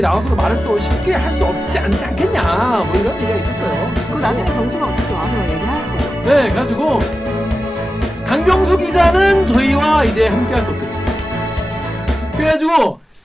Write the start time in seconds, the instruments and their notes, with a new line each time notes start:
Already playing: tine electric piano E3 E4 F#4 G#4 D5
0.00 fingered electric bass E2, muted clean electric guitar stroke, high conga
0.12 clean electric guitar E3 B3 D4 B4, floor tom, muted conga, low conga
0.25 fingered electric bass C#2, clean electric guitar E3 B3 D4 G#4, floor tom
0.38 fingered electric bass D2, tine electric piano F#3 D4 E4 F#4 C#5, clean electric guitar A3 C#4 F#4 A4, tonewheel organ A3 D4 C#5 F#5, string section D4 C#5 F#5, kick, crash, cowbell, muted conga
0.51 muted clean electric guitar stroke, closed hi-hat
0.64 muted clean electric guitar stroke, closed hi-hat, muted conga, high conga
0.77 fingered electric bass D2, clean electric guitar A3 C#4 F#4 A4, closed hi-hat
0.90 fingered electric bass B1, kick, snare, clap, cowbell, muted conga
1.02 muted clean electric guitar stroke, kick, snare, closed hi-hat
1.16 fingered electric bass C#2, clean electric guitar A3 C#4 F#4 A4, closed hi-hat, muted conga, high conga, low conga
1.28 muted clean electric guitar stroke, closed hi-hat
1.41 muted clean electric guitar stroke, kick, closed hi-hat, cowbell
1.54 clean electric guitar A3 C#4 F#4 A4
1.66 fingered electric bass D2, clean electric guitar A3 C#4 F#4 B4, closed hi-hat, muted conga
1.79 muted clean electric guitar stroke, closed hi-hat
1.92 muted clean electric guitar stroke, kick, snare, clap, cowbell
2.04 fingered electric bass C#2, muted clean electric guitar stroke, closed hi-hat, high conga
2.16 fingered electric bass F#1, tine electric piano F#3 C#4 E4 G#4 A4, string section C#4 A4 E5, tonewheel organ E5, open hi-hat, cowbell, muted conga, low conga
2.29 fingered electric bass F1, muted clean electric guitar stroke, closed hi-hat
2.42 fingered electric bass F#1, clean electric guitar F#3 C#4 E4 A4, kick, closed hi-hat, cowbell, muted conga
2.56 muted clean electric guitar stroke, closed hi-hat
2.68 muted clean electric guitar stroke, closed hi-hat, muted conga, high conga
2.81 fingered electric bass F#1, clean electric guitar F#3 C#4 E4 A4, closed hi-hat
2.94 kick, snare, clap, cowbell, muted conga
3.06 muted clean electric guitar stroke, kick, snare, closed hi-hat
3.19 fingered electric bass F#1, clean electric guitar F#3 C#4 E4 A4, closed hi-hat, muted conga, high conga, low conga
3.33 muted clean electric guitar stroke, closed hi-hat
3.45 fingered electric bass A1, muted clean electric guitar stroke, kick, closed hi-hat, cowbell, muted conga
3.57 clean electric guitar F#3 C#4 E4 A4, closed hi-hat
3.70 fingered electric bass A1, clean electric guitar F#3 C#4 E4 B4, closed hi-hat
3.83 muted clean electric guitar stroke, closed hi-hat
3.96 fingered electric bass A1, muted clean electric guitar stroke, kick, snare, clap, cowbell
4.08 muted clean electric guitar stroke, closed hi-hat, high conga
4.21 fingered electric bass A#1, clean electric guitar F#3 C#4 E4 B4, open hi-hat, cowbell, low conga
4.34 clean electric guitar F#3 C#4 E4 A4, closed hi-hat
4.45 fingered electric bass B1, tine electric piano B2 B3 D4 A4 D5, clean electric guitar F#3 B3 D4 A4, string section B3 A4 D5, tonewheel organ D5 B5, kick, closed hi-hat, cowbell, muted conga
4.59 muted clean electric guitar stroke, closed hi-hat
4.72 muted clean electric guitar stroke, closed hi-hat, high conga
4.84 fingered electric bass B1, clean electric guitar F#3 B3 D4 A4, closed hi-hat
4.97 fingered electric bass A1, kick, snare, clap, cowbell
5.10 muted clean electric guitar stroke, kick, snare
5.22 fingered electric bass B1, clean electric guitar F#3 B3 D4 A4, closed hi-hat, muted conga, high conga, low conga
5.35 muted clean electric guitar stroke, closed hi-hat
5.48 muted clean electric guitar stroke, kick, closed hi-hat, cowbell
5.60 fingered electric bass C#2, clean electric guitar F#3 B3 D4 A4, closed hi-hat
5.73 clean electric guitar F#3 B3 D4 B4, closed hi-hat, muted conga
5.86 fingered electric bass B1, muted clean electric guitar stroke, closed hi-hat
5.98 tine electric piano B2 B3 C#4 A4 D5, muted clean electric guitar stroke, kick, snare, clap, cowbell
6.05 tine electric piano D4
6.10 fingered electric bass A1, muted clean electric guitar stroke, closed hi-hat, high conga
6.23 fingered electric bass G1, clean electric guitar F#3 B3 D4 B4, open hi-hat, cowbell, muted conga, low conga
6.36 fingered electric bass G#1, clean electric guitar F#3 B3 D4 A4, closed hi-hat
6.49 fingered electric bass A1, clean electric guitar G#3 C#4 E4 G#4, tine electric piano A3 E4 G#4 B4 C#5, string section A3 G#4 C#5, tonewheel organ C#5 E5 G#5, kick, closed hi-hat, cowbell
6.62 muted clean electric guitar stroke
6.74 muted clean electric guitar stroke, closed hi-hat, muted conga, high conga
6.87 fingered electric bass A1, clean electric guitar G#3 C#4 E4 G#4, closed hi-hat
6.99 kick, snare, clap, cowbell
7.12 muted clean electric guitar stroke, kick, snare, closed hi-hat
7.25 fingered electric bass A1, clean electric guitar G#3 C#4 E4 G#4, closed hi-hat, muted conga, high conga, low conga
7.38 muted clean electric guitar stroke, closed hi-hat
7.50 fingered electric bass B1, muted clean electric guitar stroke, kick, closed hi-hat, cowbell, muted conga
7.63 clean electric guitar G#3 C#4 E4 G#4
7.75 fingered electric bass A1, clean electric guitar G#3 C#4 E4 B4, closed hi-hat
7.87 fingered electric bass A1, muted clean electric guitar stroke, closed hi-hat
8.00 fingered electric bass A2, muted clean electric guitar stroke, kick, snare, clap, cowbell, muted conga
8.14 fingered electric bass A1, muted clean electric guitar stroke, high conga
8.26 clean electric guitar G#3 C#4 E4 B4, open hi-hat, cowbell, muted conga, low conga
8.39 fingered electric bass C#2, clean electric guitar G#3 C#4 E4 G#4, closed hi-hat
8.51 fingered electric bass D2, tine electric piano D3 D4 E4 F#4 D5, clean electric guitar A3 C#4 F#4 A4, string section A3 F#4 D5, tonewheel organ D5 F#5, kick, closed hi-hat, cowbell
8.64 muted clean electric guitar stroke, closed hi-hat
8.76 muted clean electric guitar stroke, closed hi-hat, muted conga, high conga
8.90 fingered electric bass D2, clean electric guitar A3 C#4 F#4 A4, closed hi-hat
9.03 fingered electric bass C#2, kick, snare, clap, cowbell
9.15 muted clean electric guitar stroke, kick, snare, closed hi-hat
9.28 fingered electric bass D2, clean electric guitar A3 C#4 F#4 A4, closed hi-hat, muted conga, high conga, low conga
9.40 muted clean electric guitar stroke, closed hi-hat
9.53 muted clean electric guitar stroke, kick, closed hi-hat, cowbell, muted conga
9.66 fingered electric bass E2, clean electric guitar A3 C#4 F#4 A4
9.78 clean electric guitar A3 C#4 F#4 B4, closed hi-hat, muted conga
9.91 fingered electric bass D2, muted clean electric guitar stroke, closed hi-hat
10.04 muted clean electric guitar stroke, kick, snare, clap, cowbell
10.15 fingered electric bass C#2, muted clean electric guitar stroke, closed hi-hat, high conga
10.29 fingered electric bass F#1, clean electric guitar F#3 C#4 E4 B4, tine electric piano F#3 C#4 E4 G#4 A4, string section C#4 A4 E5, tonewheel organ E5, open hi-hat, cowbell, low conga
10.42 fingered electric bass F1, clean electric guitar F#3 C#4 E4 A4, closed hi-hat
10.55 fingered electric bass F#1, clean electric guitar F#3 C#4 E4 A4, kick, closed hi-hat, cowbell
10.68 muted clean electric guitar stroke, closed hi-hat
10.81 muted clean electric guitar stroke, closed hi-hat, muted conga, high conga
10.93 fingered electric bass F#1, clean electric guitar F#3 C#4 E4 A4, closed hi-hat
11.06 kick, snare, clap, cowbell
11.19 muted clean electric guitar stroke, kick
11.31 fingered electric bass A1, clean electric guitar F#3 C#4 E4 A4, closed hi-hat, muted conga, high conga, low conga
11.45 muted clean electric guitar stroke, closed hi-hat
11.57 fingered electric bass A1, muted clean electric guitar stroke, kick, closed hi-hat, cowbell
11.71 clean electric guitar F#3 C#4 E4 A4
11.82 fingered electric bass A1, clean electric guitar F#3 C#4 E4 B4, closed hi-hat, muted conga
11.96 muted clean electric guitar stroke, closed hi-hat
12.08 fingered electric bass C#2, kick, snare, clap, cowbell, muted conga
12.20 muted clean electric guitar stroke, closed hi-hat, high conga
12.33 fingered electric bass A#1, clean electric guitar F#3 C#4 E4 B4, open hi-hat, cowbell, muted conga, low conga
12.46 muted clean electric guitar stroke, closed hi-hat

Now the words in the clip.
나와서도 말을 또 쉽게 할수 없지 않지 않겠냐 뭐 이런 얘기가 있었어요. 그 나중에 병수가 어차피 와서 얘기할 거죠. 네 그래가지고 강병수 기자는 저희와 이제 함께할 수 없게 됐습니다, 여러분. 그래가지고